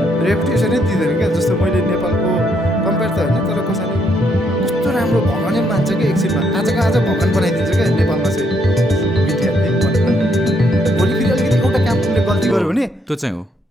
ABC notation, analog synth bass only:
X:1
M:4/4
L:1/16
Q:1/4=115
K:G
V:1 name="Analog synth bass" clef=bass
G, z G,, G,, B,, G,, G,, G, z G,, G,, B,, G,, G,, G, z | G,, G,, B,, G,, G,, G, z G,, G,, B,, G,, G,, G, z G,, G,, | B,, G,, G,, G, z G,, G,, B,, G,, G,, B,, B,, D, G, D, G, | G,, G,, z G,, G,, B,, G,, G,, G,, z G,, G,, B,, G,, G,, G,, |
z G,, G,, B,, G,, G,, G,, z G,, G,, B,, G,, G,, G,, z G,, | G,, B,, G,, G,, G,, z G,, G,, B,, G,, G,, G,, z G,, G,, B,, |]